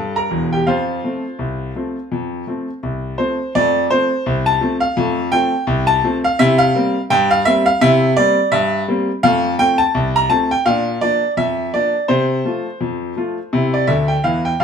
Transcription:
Already playing: G2 A4 A5
0.16 A#4 A#5
0.31 E1 E2
0.53 G4 G5
0.67 F2 F4 C5 F5
1.04 F3 A3 C4
1.39 C2
1.76 F3 A3 C4
2.12 F2
2.47 F3 A3 C4
2.83 C2
3.18 F3 A3 C4 C5
3.55 F2 A3 D5
3.90 F3 A3 C4 C5
4.26 C2
4.46 A5
4.61 F3 A3 C4
4.80 F5
4.97 F2 A3
5.32 F3 A3 C4 G5
5.67 C2
5.87 A5
6.04 F3 A3 C4
6.24 F5
6.39 C3 E4 E5
6.58 F5
6.74 G3 A#3 C4
7.10 G2 G5
7.31 F5
7.45 G3 A#3 C4 E5
7.66 F5
7.81 C3 E4 E5
8.16 G3 A#3 C4 D5
8.52 G2 E5
8.88 G3 A#3 C4
9.23 F2 A3 F5
9.59 F3 A3 C4 G5
9.78 A5
9.95 C2
10.16 A#5
10.30 F3 A3 C4 A5
10.51 G5
10.66 A#2 D4 F5
11.01 F3 A#3 D4 D5
11.37 F2 E5
11.74 F3 A#3 D4 D5
12.08 C3 C5
12.45 F3 A3 F4
12.81 F2
13.16 F3 A3 F4
13.53 C3 E4
13.74 D5
13.87 D2 D3 E5
14.08 G5
14.24 E2 E3 F5
14.45 G5
14.60 G2 G3 F5

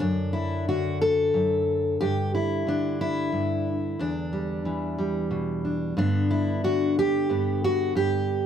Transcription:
Already playing: D3
0.00 F#2 D4
0.33 E4
0.69 D3 F#4
1.02 A4
1.34 F#2
2.01 G2 G4
2.35 E4
2.67 D3 D4
3.01 E4
3.32 G2
3.99 E2 D4
4.33 G3
4.65 E3
4.98 G3
5.31 B2
5.65 D4
5.97 G2 D3 B3 D4
6.31 E4
6.64 D3 F#4
6.99 G4
7.29 G2 B3
7.64 F#4
7.95 G2 G4

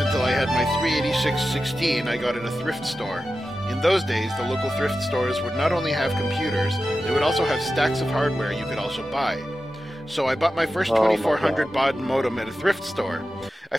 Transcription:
0.06 E1 E2 E5 E6
0.26 G5 G6
0.47 D5 A5 A6
0.67 B5 B6
0.89 C2 C3 C5 A5 A6
1.01 G5 G6
1.10 A5 A6
1.30 A4 F#5 F#6
1.52 E5 E6
1.73 D2 D3 B4 E5 E6
2.17 G2 D5 D6
2.38 B2
2.60 C3 E5 E6
2.70 G5 G6
2.81 D3 F#5 F#6
2.92 G5 G6
3.02 C3 A5 A6
3.13 B2 G5 G6
3.23 A2 F#5 F#6
3.34 E5 E6
3.45 G1 G2 D5 D6
3.67 F#5 F#6
3.87 G1 G2 G5 G6
4.09 A5 A6
4.29 G1 G2 E5 G5 G6
4.39 F#5 F#6
4.50 E5 E6
4.70 G1 G2 D5 D6
4.91 E5 E6
5.12 F#1 F#2 D5 D6
5.23 D5 D6
5.44 F#5 F#6
5.54 F#1 F#2 E5 E6
5.76 D5 D6
5.97 G1 G2 B4 G5 G6
6.39 G1 G2 B4
6.81 E1 E2 A4 E5 E6
7.02 F#5 F#6
7.23 G5 G6
7.43 A5 A6
7.64 C2 C3 G4 G5 G6
7.75 F#5 F#6
7.85 E5 E6
8.07 A4 D5 D6
8.18 E5 E6
8.40 D5 D6
8.50 D2 D3 B4 E5 E6
8.94 D5 D6
10.24 G1 G2 D3 G3 D4 B4 G5
10.35 G2 D3 B3
10.45 G1 G2 D3 D4
10.56 G2 D3 B3
10.66 G1 G2 D3 G3
10.77 G2 D3 B3
10.87 G1 G2 D3 D4 E6
10.98 G2 D3 G3
11.08 D6
11.19 G2 D3 D4
11.30 G1 G2 D3 G3 D6
11.41 G2 D3 B3
11.51 G1 G2 D3 D4 C6
11.62 G2 D3 G3
11.71 G1 G2 D3 B3 B5
11.83 G2 D3 D4
11.93 F#1 F#2 F#3 D5 A5
12.04 F#2 F#3 A3
12.14 F#1 F#2 F#3 D4 B5
12.25 F#2 F#3 A3
12.35 F#1 F#2 F#3 A5
12.46 F#2 F#3 A3
12.56 F#1 F#2 F#3 D4 C6
12.67 F#2 F#3
12.77 G4 B5
12.88 G2 B3 D4
12.98 G1 G2 G3 B3 B5
13.09 G2 B3 A5
13.19 G1 G2 B3 D4 G5
13.30 G2 G3 B3 B5
13.40 G1 G2 B3

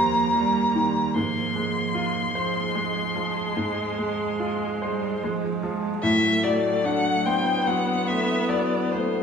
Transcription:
Already playing: D#2 F3 G3 A#3 G4 C5 A#5
0.35 G3
0.74 D#3 G3
1.14 G#2 F3 C6
1.56 G#3
1.95 F4
2.34 F3 G#3 C5
2.75 G#3
3.16 F3
3.55 G#2 G#3
3.98 G#3
4.40 F4
4.82 G3 C5
5.22 F3 G#3
5.62 F3 G#3
6.03 A2 F#3 A3 E5
6.44 F#3 D5
6.84 D4 F#5
7.25 B3 C5 G5
7.67 F#3 F#5
8.07 A3 E5
8.48 F#3 D5
8.92 A3 C5

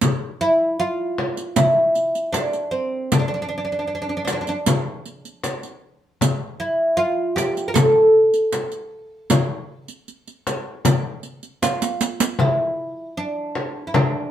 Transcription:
0.01 riq, frame drum
0.41 E4
0.80 F4
1.18 frame drum
1.37 riq
1.56 E4, riq, frame drum
1.95 riq
2.15 riq
2.33 D4, riq, frame drum
2.53 riq
2.71 C4
3.12 D4, riq, frame drum
3.19 D4
3.28 D4
3.34 D4
3.42 D4
3.49 D4
3.58 D4
3.65 D4
3.72 D4
3.79 D4
3.87 D4
3.95 D4
4.02 D4
4.09 D4
4.17 D4
4.25 D4, riq, frame drum
4.33 D4
4.41 D4
4.47 D4, riq
4.66 riq, frame drum
5.05 riq
5.25 riq
5.44 riq, frame drum
5.63 riq
6.21 riq, frame drum
6.60 E4
6.97 F4
7.36 G4, riq, frame drum
7.57 riq
7.68 A#4
7.74 A4, riq, frame drum
8.34 riq
8.52 riq, frame drum
8.72 riq
9.30 riq, frame drum
9.88 riq
10.08 riq
10.28 riq
10.47 riq, frame drum
10.85 riq, frame drum
11.23 riq
11.43 riq
11.62 F4, riq, frame drum
11.82 riq
12.01 riq
12.20 riq
12.39 E4, frame drum
13.17 D4
13.55 frame drum
13.87 E4
13.94 D4, frame drum

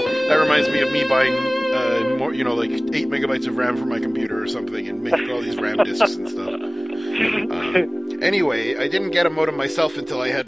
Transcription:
0.05 A#3 C#4 F4 G#4 C5
0.42 A#3 C4 E4 G4
4.30 B3 D4 F4 G4
8.53 D4 F4 G4 B4

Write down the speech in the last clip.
that reminds me of me buying uh, more, you know, like 8 megabytes of RAM for my computer or something and making all these RAM disks and stuff. Uh, anyway, I didn't get a modem myself until I had